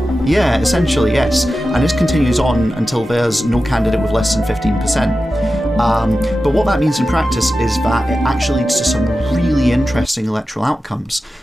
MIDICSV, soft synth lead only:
0, 0, Header, 1, 2, 480
1, 0, Start_track
1, 0, Tempo, 444444
1, 1894, Time_signature, 4, 2, 24, 8
1, 10856, End_track
2, 0, Start_track
2, 0, Title_t, "Soft synth lead"
2, 0, Program_c, 0, 80
2, 695, Note_on_c, 0, 72, 98
2, 848, Note_off_c, 0, 72, 0
2, 861, Note_on_c, 0, 75, 76
2, 935, Note_on_c, 0, 74, 111
2, 952, Note_off_c, 0, 75, 0
2, 1648, Note_off_c, 0, 74, 0
2, 1655, Note_on_c, 0, 75, 110
2, 2811, Note_off_c, 0, 75, 0
2, 4058, Note_on_c, 0, 76, 95
2, 4778, Note_on_c, 0, 78, 101
2, 4794, Note_off_c, 0, 76, 0
2, 5258, Note_on_c, 0, 76, 98
2, 5274, Note_off_c, 0, 78, 0
2, 5738, Note_on_c, 0, 74, 102
2, 5754, Note_off_c, 0, 76, 0
2, 6451, Note_off_c, 0, 74, 0
2, 6457, Note_on_c, 0, 72, 101
2, 7417, Note_on_c, 0, 81, 105
2, 7433, Note_off_c, 0, 72, 0
2, 7649, Note_off_c, 0, 81, 0
2, 7655, Note_on_c, 0, 84, 118
2, 8101, Note_off_c, 0, 84, 0
2, 8135, Note_on_c, 0, 81, 112
2, 8614, Note_on_c, 0, 79, 105
2, 8630, Note_off_c, 0, 81, 0
2, 9094, Note_on_c, 0, 74, 97
2, 9110, Note_off_c, 0, 79, 0
2, 9567, Note_off_c, 0, 74, 0
2, 9574, Note_on_c, 0, 75, 99
2, 9815, Note_on_c, 0, 74, 96
2, 9831, Note_off_c, 0, 75, 0
2, 10856, Note_off_c, 0, 74, 0
2, 10856, End_track
0, 0, End_of_file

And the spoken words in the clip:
Yeah, essentially, yes. And this continues on until there's no candidate with less than 15%. Um, but what that means in practice is that it actually leads to some really interesting electoral outcomes.